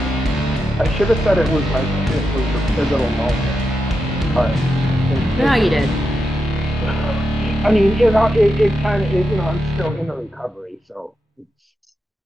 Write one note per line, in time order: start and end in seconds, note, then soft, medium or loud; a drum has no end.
0.00 0.21 C2 medium
0.00 0.24 C3 medium
0.00 0.24 G3 loud
0.00 0.25 C4 loud
0.24 0.53 D2 medium
0.24 0.54 D3 medium
0.24 0.54 A3 loud
0.24 0.54 D4 loud
0.24 kick loud
0.24 crash medium
0.56 0.84 D1 medium
0.56 0.79 D2 medium
0.56 0.80 A2 medium
0.56 crash medium
0.85 1.42 D1 medium
0.85 1.45 D2 medium
0.85 1.45 A2 medium
0.85 1.45 D3 medium
0.85 kick loud
0.85 crash medium
1.16 crash medium
1.46 2.03 G1 medium
1.46 2.06 G2 loud
1.46 2.06 D3 loud
1.46 2.06 G3 loud
1.46 kick medium
1.46 crash medium
1.77 crash medium
2.07 2.64 G#1 medium
2.07 2.67 G#2 medium
2.07 2.67 D#3 medium
2.07 2.67 G#3 medium
2.07 kick loud
2.07 snare loud
2.07 crash medium
2.38 crash medium
2.55 snare soft
2.68 3.25 D1 medium
2.68 3.28 D2 medium
2.68 3.28 A2 loud
2.68 3.29 D3 medium
2.68 kick loud
2.68 crash medium
2.99 crash medium
3.29 3.87 C2 loud
3.29 3.90 C3 medium
3.29 3.90 G3 medium
3.29 3.90 C4 medium
3.29 kick loud
3.29 crash medium
3.60 crash soft
3.91 4.20 F1 medium
3.91 4.21 F2 medium
3.91 4.21 C3 medium
3.91 4.21 F3 medium
3.91 kick medium
3.91 crash medium
4.21 4.51 D1 medium
4.21 4.52 D2 medium
4.21 4.52 A2 medium
4.21 4.53 D3 loud
4.21 kick loud
4.21 crash medium
4.53 5.12 F1 medium
4.53 5.15 F2 medium
4.53 5.15 C3 medium
4.53 5.15 F3 medium
4.53 snare medium
4.84 high tom medium
5.16 5.75 D1 medium
5.16 5.76 D2 medium
5.16 5.78 A2 medium
5.16 5.78 D3 loud
5.16 mid tom medium
5.32 mid tom medium
5.48 floor tom medium
5.63 floor tom medium
5.77 9.79 D1 medium
5.77 9.83 D2 medium
5.77 9.84 A2 medium
5.77 snare loud
5.77 floor tom loud
5.82 9.85 D3 medium